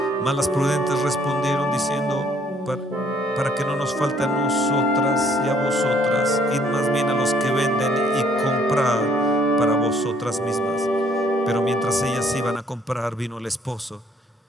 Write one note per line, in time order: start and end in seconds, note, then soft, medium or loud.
0.00 0.36 G4 medium
0.37 2.54 D3 soft
0.37 1.51 F#3 soft
0.37 1.60 F#4 medium
0.37 2.55 D5 soft
0.37 2.54 A5 soft
1.64 2.09 A3 soft
2.07 2.50 G3 soft
2.49 2.91 F#3 soft
2.91 5.49 C3 soft
2.91 4.19 G3 soft
2.91 3.76 A4 medium
2.91 4.20 D#5 soft
2.91 4.12 C6 soft
3.75 3.97 G4 medium
3.96 4.19 D#4 medium
4.16 9.00 A3 soft
4.16 5.07 D4 medium
4.16 5.49 F5 soft
4.16 5.45 A5 soft
5.06 5.50 D#4 medium
5.47 7.82 D3 medium
5.47 6.30 C5 medium
5.47 6.63 F5 soft
6.29 6.66 A#4 medium
6.64 7.42 F4 medium
6.64 7.83 D5 soft
6.64 9.02 F5 soft
7.43 7.82 G4 medium
7.80 9.02 C3 medium
7.80 8.22 A4 medium
7.80 9.02 D#5 soft
8.20 8.39 A#4 medium
8.39 8.61 A4 medium
8.59 9.01 G4 medium
9.00 9.98 D3 soft
9.00 9.96 A3 soft
9.00 9.85 D4 medium
9.00 9.98 D5 soft
9.00 9.97 F#5 soft
9.84 10.16 F#4 medium
10.29 12.56 G2 soft
10.29 12.56 A#3 soft
10.29 12.56 G4 medium
10.29 11.54 D5 soft
10.29 12.56 G5 soft
11.66 12.14 D5 soft
12.12 12.56 D#5 soft